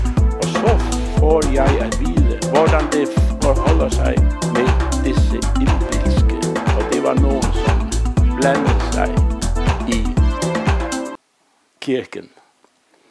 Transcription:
Already playing: A1
0.05 B3, cabasa
0.17 A1 A3 B3 E4 A4, kick, cabasa
0.31 cabasa
0.42 E3, open hi-hat, djembe tone, cabasa
0.55 A3, cross-stick, djembe slap, cabasa
0.67 A1 G4, kick, clap, cabasa
0.80 E4, djembe slap, cabasa
0.92 B3, open hi-hat, cabasa
1.05 E1, cabasa
1.17 A3, kick, cabasa
1.30 A3, cabasa
1.42 E1, open hi-hat, djembe slap, cabasa
1.55 B3 E4 A4, cabasa
1.67 B1 G4, kick, clap, cabasa
1.80 A3, djembe tone, cabasa
1.92 E1, cross-stick, open hi-hat, cabasa
2.05 B3, cabasa
2.17 C2 A3 D4 E4 C5, kick, cabasa
2.30 cabasa
2.42 E3, open hi-hat, djembe tone, cabasa
2.55 A3, cross-stick, djembe slap, cabasa
2.67 G4, kick, clap, cabasa
2.79 E4, djembe slap, cabasa
2.92 C4, cross-stick, open hi-hat, cabasa
3.05 cabasa
3.17 A3, kick, djembe tone, cabasa
3.30 A3, cabasa
3.42 G1, clap, open hi-hat, cabasa
3.55 D4 E4 C5, djembe tone, cabasa
3.67 C2 G4, kick, clap, cabasa
3.80 A3, cabasa
3.92 C2, open hi-hat, djembe tone, cabasa
4.05 C4, cabasa
4.17 C2 A3 D4 E4 C5, kick, cabasa
4.30 cabasa
4.42 E3, open hi-hat, djembe tone, cabasa
4.55 A3, cross-stick, djembe slap, cabasa
4.67 C2 G4, kick, clap, cabasa
4.80 E4, djembe slap, cabasa
4.92 C4, open hi-hat, cabasa
5.05 G1, cabasa
5.17 A3, kick, cabasa
5.30 A3, cabasa
5.42 G1, open hi-hat, djembe slap, cabasa
5.55 C4, cabasa
5.67 G1 D4 E4 C5, kick, clap, cabasa
5.80 D4 E4 C5, djembe tone, cabasa
5.92 G1, cross-stick, open hi-hat, cabasa
6.05 C2 G3, cabasa
6.17 A1 A3 B3 E4 A4, kick, cabasa
6.31 cabasa
6.42 E3, open hi-hat, djembe tone, cabasa
6.56 A3, cross-stick, djembe slap, cabasa
6.67 G4, kick, clap, cabasa
6.80 E4, djembe slap, cabasa
6.92 B3, cross-stick, open hi-hat, cabasa
7.06 cabasa
7.17 A3, kick, djembe tone, cabasa
7.31 A3, cabasa
7.42 E1, clap, open hi-hat, cabasa
7.55 B3 E4 A4, djembe tone, cabasa
7.67 A1 G4, kick, clap, cabasa
7.80 A3, cabasa
7.92 A1, open hi-hat, djembe tone, cabasa
8.05 B3, cabasa
8.17 A1 A3 B3 E4 A4, kick, cabasa
8.30 cabasa
8.42 E3, open hi-hat, djembe tone, cabasa
8.55 A3, cross-stick, djembe slap, cabasa
8.67 A1 G4, kick, clap, cabasa
8.80 E4, djembe slap, cabasa
8.92 B3, open hi-hat, cabasa
9.05 E1, cabasa
9.17 A3, kick, cabasa
9.30 A3, cabasa
9.42 E1, open hi-hat, djembe slap, cabasa
9.55 B3 E4 A4, cabasa
9.67 B1 G4, kick, clap, cabasa
9.80 A3, djembe tone, cabasa
9.92 E1, cross-stick, open hi-hat, cabasa
10.05 B3, cabasa
10.17 C2 A3 D4 E4 C5, kick, cabasa
10.30 cabasa
10.42 E3, open hi-hat, djembe tone, cabasa
10.55 A3, cross-stick, djembe slap, cabasa
10.67 G4, kick, clap, cabasa
10.80 E4, djembe slap, cabasa
10.92 C4, open hi-hat, cabasa
11.05 cabasa

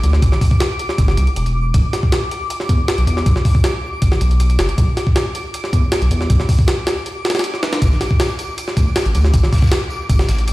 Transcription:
Already playing: D6
0.03 D2, closed hi-hat
0.13 snare
0.22 A1, kick, closed hi-hat
0.32 snare
0.41 kick, open hi-hat
0.51 kick
0.60 snare, closed hi-hat
0.79 closed hi-hat
0.89 snare
0.98 G1, kick, closed hi-hat
1.08 snare
1.17 C2, closed hi-hat
1.27 closed hi-hat
1.36 E1, closed hi-hat
1.46 closed hi-hat
1.74 B1, kick, closed hi-hat
1.93 snare, closed hi-hat
2.03 kick
2.12 snare, closed hi-hat
2.31 closed hi-hat
2.50 closed hi-hat
2.60 snare
2.69 E2, kick, closed hi-hat
2.88 snare, closed hi-hat
2.98 B1, closed hi-hat
3.07 E2, closed hi-hat
3.17 snare
3.26 B1, kick, closed hi-hat
3.36 snare
3.45 kick, open hi-hat
3.55 kick
3.64 snare, closed hi-hat
4.02 A1, kick, closed hi-hat
4.12 snare
4.21 B1, closed hi-hat
4.31 closed hi-hat
4.40 closed hi-hat
4.50 closed hi-hat
4.59 F#1, snare, closed hi-hat
4.69 closed hi-hat
4.78 B1, kick, closed hi-hat
4.97 snare, closed hi-hat
5.07 kick
5.16 snare, closed hi-hat
5.35 closed hi-hat
5.54 closed hi-hat
5.64 snare
5.73 E2, kick, closed hi-hat
5.92 snare, closed hi-hat
6.02 B1, closed hi-hat
6.11 E2, closed hi-hat
6.21 snare
6.30 B1, kick, closed hi-hat
6.40 snare
6.49 kick, open hi-hat
6.59 kick
6.68 snare, closed hi-hat
6.87 snare, closed hi-hat
7.06 closed hi-hat
7.25 snare, closed hi-hat
7.30 snare, closed hi-hat
7.35 snare, closed hi-hat
7.39 snare, closed hi-hat
7.44 closed hi-hat
7.54 snare
7.63 snare, closed hi-hat
7.73 snare, closed hi-hat
7.82 A1 D6, kick, closed hi-hat, tambourine
7.92 snare
8.01 snare, closed hi-hat, tambourine
8.11 kick
8.19 snare, closed hi-hat, tambourine
8.29 closed hi-hat
8.39 closed hi-hat, tambourine
8.58 closed hi-hat, tambourine
8.67 snare
8.77 D2, kick, closed hi-hat, tambourine
8.96 snare, closed hi-hat, tambourine
9.06 A1, closed hi-hat
9.14 D2, closed hi-hat, tambourine
9.25 snare
9.33 A1, kick, closed hi-hat, tambourine
9.44 snare
9.53 kick, snare, open hi-hat, tambourine
9.57 snare, tambourine
9.62 kick, snare, tambourine
9.66 snare, tambourine
9.71 snare, closed hi-hat, tambourine
9.90 tambourine
10.10 G1, kick, closed hi-hat, tambourine
10.19 snare
10.28 A1, snare, closed hi-hat, tambourine
10.38 closed hi-hat
10.47 closed hi-hat, tambourine

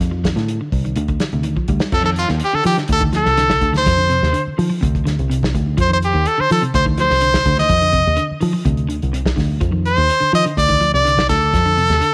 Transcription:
0.00 F2, kick, closed hi-hat
0.11 F3
0.24 D#3, kick, snare, closed hi-hat
0.36 A2 D3, snare, closed hi-hat
0.48 closed hi-hat
0.61 D3
0.72 C2, kick, open hi-hat
0.85 D#3, closed hi-hat
0.96 D2 D3, closed hi-hat
1.08 D3, kick, closed hi-hat
1.20 snare, closed hi-hat
1.32 D2 C3, closed hi-hat
1.43 D#3, closed hi-hat
1.57 F3, kick
1.68 D2 G3, kick, closed hi-hat
1.80 snare, closed hi-hat
1.92 F2 F3 A4, kick, crash
2.04 D#3 A4
2.16 F4, closed hi-hat
2.29 D#2 D#3, snare
2.40 closed hi-hat
2.44 G4
2.53 D3 A4, muted fingered electric bass stroke
2.64 D#3 F3 G4, open hi-hat
2.77 D3, snare, closed hi-hat
2.88 D2, kick, closed hi-hat
2.92 A4
3.00 D#3, kick
3.13 F3 A4, snare, closed hi-hat
3.25 C2, snare
3.37 D3, snare, closed hi-hat
3.50 kick, snare
3.61 D2 D3, kick, closed hi-hat
3.73 D#3, snare, closed hi-hat
3.77 C5
3.86 F2, kick, snare, closed hi-hat
3.98 D3, closed hi-hat
4.09 C3, closed hi-hat
4.23 D#2, snare
4.33 D3, closed hi-hat
4.47 muted fingered electric bass stroke
4.58 D#3 F3, open hi-hat
4.70 F3
4.81 D2 C3, kick, closed hi-hat
4.95 kick, closed hi-hat
5.05 D3, snare, closed hi-hat
5.19 C2, closed hi-hat
5.30 C3, closed hi-hat
5.43 kick, snare
5.54 D2 D3, kick, closed hi-hat
5.77 F2 F3 C5, kick, closed hi-hat
5.90 D#3 C5
6.02 G4, closed hi-hat
6.14 D#2 D#3
6.26 A4, closed hi-hat
6.38 D3 C5, muted fingered electric bass stroke
6.50 D#3 F3 A4, open hi-hat
6.62 C3, closed hi-hat
6.74 D2 C5, kick, closed hi-hat
6.86 D#3, kick
6.98 F3 C5, snare, closed hi-hat
7.10 C2, snare
7.21 D3, closed hi-hat
7.34 kick, snare
7.45 D2 D3, kick, closed hi-hat
7.57 D#3 D#5, snare, closed hi-hat
7.69 F2, kick, closed hi-hat
7.82 D3, closed hi-hat
7.92 C3, kick, closed hi-hat
8.07 D#2
8.17 D3, closed hi-hat
8.31 muted fingered electric bass stroke
8.41 D#3 F3, open hi-hat
8.53 F3
8.65 D2 C3, kick, closed hi-hat
8.77 closed hi-hat
8.89 D3, closed hi-hat
9.02 C2, closed hi-hat
9.13 C3, closed hi-hat
9.26 kick, snare
9.36 D2 D3, kick, snare, open hi-hat
9.61 F2 F3, kick, closed hi-hat
9.72 D#3
9.85 C5, closed hi-hat
9.97 D#2 D#3
10.09 closed hi-hat
10.20 D3, muted fingered electric bass stroke
10.33 D#3 F3 D#5, open hi-hat
10.45 D3, closed hi-hat
10.57 D2 D5, kick, closed hi-hat
10.69 D#3, kick
10.81 F3, closed hi-hat
10.94 C2 D5
11.05 D3, closed hi-hat
11.18 kick, snare
11.29 D2 D3 A4, kick, snare, closed hi-hat
11.42 closed hi-hat
11.53 F2, kick, snare, closed hi-hat
11.66 D3, closed hi-hat
11.77 C3, closed hi-hat
11.89 D#2, snare
12.01 D3, closed hi-hat

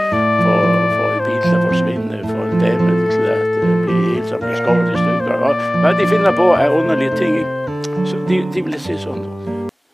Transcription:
Already playing: G3 D#5
0.12 A2 D5
0.38 F3
0.63 F3 C4
0.90 A3
1.19 C5
1.43 F3
1.69 F3 C4
1.96 A3
2.23 A2
2.29 A4
2.52 F3
2.79 F3 C4
3.08 A3
3.62 F3
3.87 F3 C4 G4
4.15 A3 A4
4.41 A#2 A#4
4.68 F3
4.94 F3 D4 D5
5.19 A#3 C5
5.48 D5
5.74 F3
6.02 F3 D4
6.29 A#3
6.55 C3 C5
6.83 A3
7.11 A3 D#4
7.40 C4
7.67 D3 A4
7.96 F#3
8.26 F#3 C4
8.56 C4
8.84 G2 G4
9.15 G3
9.46 G3 A#3

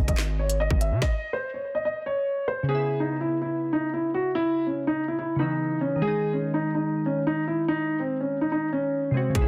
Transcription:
0.08 G#1 D#5, kick, closed hi-hat
0.18 snare, clap
0.39 C#5
0.50 closed hi-hat
0.60 D#5
0.70 G#1, kick
0.81 E5, closed hi-hat
0.91 C3
1.02 D#5, kick, snare
1.33 C5
1.54 C#5
1.75 D#5
1.85 D#5
2.06 C#5
2.48 C5
2.63 C#3
2.69 B3 G#4
2.75 E4
3.00 D#4
3.21 E4
3.42 E4
3.73 D#4
3.94 E4
4.14 F#4
4.35 E4
4.67 C#4
4.87 D#4
5.08 E4
5.19 E4
5.36 C#3 B3 D#4
5.42 E3
5.81 C#4
5.96 D#3
6.02 G#3 G#4
6.07 D#4
6.33 C#4
6.54 D#4
6.75 D#4
7.06 C#4
7.27 D#4
7.48 E4
7.68 D#4
8.00 C4
8.21 C#4
8.41 D#4
8.52 D#4
8.73 C#4
9.11 C3 G#3 C4
9.17 F#4
9.30 C#3
9.35 C#2 E3 B3 G#4 B4 C#5, kick, closed hi-hat
9.41 E4

